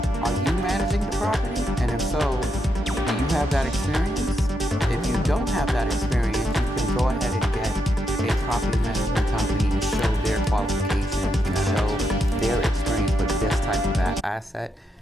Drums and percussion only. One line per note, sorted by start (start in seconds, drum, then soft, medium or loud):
0.03 kick loud
0.03 cross-stick soft
0.03 closed hi-hat loud
0.03 shekere soft
0.14 closed hi-hat medium
0.14 shekere soft
0.25 cross-stick medium
0.25 open hi-hat loud
0.25 shekere medium
0.36 closed hi-hat medium
0.36 shekere soft
0.47 kick loud
0.47 clap loud
0.47 closed hi-hat loud
0.47 shekere medium
0.58 cross-stick soft
0.58 closed hi-hat medium
0.69 open hi-hat loud
0.69 shekere medium
0.79 cross-stick medium
0.79 closed hi-hat medium
0.79 shekere soft
0.90 kick loud
0.90 closed hi-hat loud
0.90 shekere medium
1.01 closed hi-hat medium
1.01 shekere soft
1.12 cross-stick soft
1.12 open hi-hat loud
1.12 shekere medium
1.23 closed hi-hat medium
1.23 shekere soft
1.34 kick loud
1.34 cross-stick medium
1.34 clap loud
1.34 closed hi-hat medium
1.34 shekere medium
1.45 closed hi-hat medium
1.56 open hi-hat loud
1.56 shekere medium
1.66 cross-stick soft
1.66 closed hi-hat medium
1.66 shekere soft
1.77 kick loud
1.77 closed hi-hat loud
1.77 shekere soft
1.88 cross-stick medium
1.88 closed hi-hat medium
1.88 shekere soft
1.99 open hi-hat loud
1.99 shekere loud
2.10 closed hi-hat medium
2.10 shekere soft
2.21 kick loud
2.21 cross-stick soft
2.21 clap loud
2.21 closed hi-hat loud
2.21 shekere soft
2.32 closed hi-hat medium
2.32 shekere soft
2.42 cross-stick medium
2.42 clap soft
2.42 open hi-hat loud
2.42 shekere medium
2.53 open hi-hat medium
2.53 shekere soft
2.63 kick loud
2.63 closed hi-hat loud
2.63 shekere soft
2.75 cross-stick soft
2.75 closed hi-hat medium
2.75 shekere soft
2.86 open hi-hat loud
2.86 shekere medium
2.97 cross-stick medium
2.97 closed hi-hat medium
2.97 shekere soft
3.08 clap loud
3.08 closed hi-hat loud
3.08 shekere soft
3.19 closed hi-hat medium
3.29 cross-stick soft
3.29 open hi-hat loud
3.29 shekere medium
3.40 closed hi-hat medium
3.40 shekere soft
3.51 kick loud
3.51 cross-stick soft
3.51 closed hi-hat loud
3.51 crash loud
3.51 shekere soft
3.62 closed hi-hat medium
3.73 open hi-hat loud
3.73 shekere medium
3.83 closed hi-hat medium
3.83 shekere soft
3.95 kick loud
3.95 cross-stick medium
3.95 clap loud
3.95 closed hi-hat loud
3.95 shekere medium
4.06 closed hi-hat medium
4.06 shekere soft
4.16 open hi-hat loud
4.16 shekere medium
4.27 closed hi-hat medium
4.27 shekere soft
4.38 kick loud
4.38 cross-stick soft
4.38 closed hi-hat loud
4.38 shekere soft
4.49 closed hi-hat medium
4.49 shekere soft
4.60 open hi-hat loud
4.60 shekere medium
4.71 cross-stick soft
4.71 closed hi-hat medium
4.71 shekere soft
4.81 kick loud
4.81 clap loud
4.81 closed hi-hat loud
4.81 shekere medium
4.93 closed hi-hat medium
5.04 open hi-hat loud
5.04 shekere medium
5.14 cross-stick medium
5.14 closed hi-hat medium
5.14 shekere soft
5.25 kick loud
5.25 closed hi-hat loud
5.25 shekere medium
5.36 closed hi-hat medium
5.47 open hi-hat loud
5.47 shekere medium
5.58 cross-stick soft
5.58 closed hi-hat medium
5.58 shekere soft
5.68 kick loud
5.68 clap loud
5.68 closed hi-hat loud
5.68 shekere medium
5.80 closed hi-hat medium
5.80 shekere soft
5.90 cross-stick soft
5.90 clap soft
5.90 open hi-hat loud
5.90 shekere medium
6.01 closed hi-hat medium
6.01 shekere soft
6.11 kick loud
6.11 closed hi-hat loud
6.11 shekere medium
6.23 closed hi-hat medium
6.23 shekere soft
6.34 cross-stick medium
6.34 open hi-hat loud
6.34 shekere medium
6.45 closed hi-hat medium
6.45 shekere soft
6.55 kick loud
6.55 clap loud
6.55 closed hi-hat loud
6.55 shekere medium
6.67 closed hi-hat medium
6.77 cross-stick soft
6.77 open hi-hat loud
6.77 shekere loud
6.88 closed hi-hat medium
6.88 shekere soft
6.99 kick loud
6.99 closed hi-hat medium
6.99 shekere medium
7.10 cross-stick soft
7.10 closed hi-hat medium
7.21 open hi-hat loud
7.21 shekere loud
7.32 closed hi-hat medium
7.32 shekere soft
7.42 kick loud
7.42 clap loud
7.42 closed hi-hat medium
7.42 shekere medium
7.53 cross-stick medium
7.53 closed hi-hat medium
7.53 shekere soft
7.64 open hi-hat loud
7.64 shekere medium
7.75 closed hi-hat medium
7.75 shekere soft
7.86 kick loud
7.86 closed hi-hat medium
7.86 shekere medium
7.97 cross-stick soft
7.97 closed hi-hat medium
7.97 shekere soft
8.07 open hi-hat loud
8.07 shekere medium
8.19 closed hi-hat medium
8.19 shekere soft
8.30 kick loud
8.30 cross-stick soft
8.30 clap loud
8.30 closed hi-hat medium
8.30 shekere medium
8.41 closed hi-hat medium
8.51 open hi-hat loud
8.51 shekere loud
8.62 closed hi-hat medium
8.62 shekere soft
8.73 kick loud
8.73 cross-stick medium
8.73 closed hi-hat medium
8.73 shekere medium
8.84 closed hi-hat medium
8.84 shekere soft
8.95 open hi-hat loud
8.95 shekere loud
9.06 closed hi-hat medium
9.06 shekere soft
9.17 kick loud
9.17 cross-stick soft
9.17 clap loud
9.17 closed hi-hat medium
9.17 shekere medium
9.27 closed hi-hat medium
9.27 shekere soft
9.38 clap soft
9.38 open hi-hat loud
9.38 shekere medium
9.49 cross-stick soft
9.49 closed hi-hat medium
9.49 shekere soft
9.60 kick loud
9.60 closed hi-hat medium
9.60 shekere medium
9.71 closed hi-hat medium
9.71 shekere soft
9.82 open hi-hat loud
9.82 shekere loud
9.93 cross-stick medium
9.93 closed hi-hat medium
9.93 shekere soft
10.03 kick loud
10.03 clap loud
10.03 closed hi-hat medium
10.03 shekere medium
10.14 closed hi-hat soft
10.25 open hi-hat loud
10.25 shekere medium
10.36 cross-stick soft
10.36 closed hi-hat medium
10.36 shekere soft
10.47 kick loud
10.47 cross-stick soft
10.47 closed hi-hat medium
10.47 shekere soft
10.58 closed hi-hat medium
10.69 open hi-hat loud
10.69 shekere medium
10.79 closed hi-hat soft
10.79 shekere soft
10.90 kick loud
10.90 cross-stick medium
10.90 clap loud
10.90 closed hi-hat medium
10.90 shekere medium
11.01 closed hi-hat medium
11.01 shekere soft
11.12 open hi-hat loud
11.12 shekere loud
11.23 closed hi-hat medium
11.23 shekere soft
11.34 kick loud
11.34 cross-stick soft
11.34 closed hi-hat medium
11.34 shekere medium
11.45 closed hi-hat medium
11.45 shekere soft
11.56 open hi-hat loud
11.56 shekere loud
11.66 cross-stick soft
11.66 closed hi-hat medium
11.66 shekere soft
11.77 kick loud
11.77 clap loud
11.77 closed hi-hat medium
11.77 shekere medium
11.88 closed hi-hat medium
11.99 open hi-hat loud
11.99 shekere loud
12.10 cross-stick medium
12.10 closed hi-hat medium
12.10 shekere soft
12.21 kick loud
12.21 closed hi-hat medium
12.21 shekere soft
12.32 closed hi-hat medium
12.43 open hi-hat loud
12.43 shekere medium
12.54 cross-stick soft
12.54 closed hi-hat medium
12.54 shekere soft
12.64 kick loud
12.64 clap loud
12.64 closed hi-hat medium
12.64 shekere medium
12.75 closed hi-hat medium
12.75 shekere soft
12.86 cross-stick soft
12.86 clap soft
12.86 open hi-hat loud
12.86 shekere medium
12.97 closed hi-hat medium
12.97 shekere soft
13.08 kick loud
13.08 closed hi-hat medium
13.08 shekere medium
13.19 closed hi-hat medium
13.19 shekere soft
13.29 cross-stick medium
13.29 open hi-hat loud
13.29 shekere medium
13.40 closed hi-hat medium
13.40 shekere soft
13.51 kick loud
13.51 clap loud
13.51 closed hi-hat loud
13.51 shekere medium
13.62 closed hi-hat medium
13.73 cross-stick soft
13.73 open hi-hat loud
13.73 shekere medium
13.84 closed hi-hat medium
13.84 shekere soft
13.95 kick loud
13.95 closed hi-hat loud
13.95 shekere soft
14.06 cross-stick soft
14.06 closed hi-hat medium
14.17 open hi-hat loud
14.17 shekere medium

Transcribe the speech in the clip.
are you managing the property? And if so, do you have that experience? If you don't have that experience, you can go ahead and get a property management company and show their qualifications and show their experience with this type of a- asset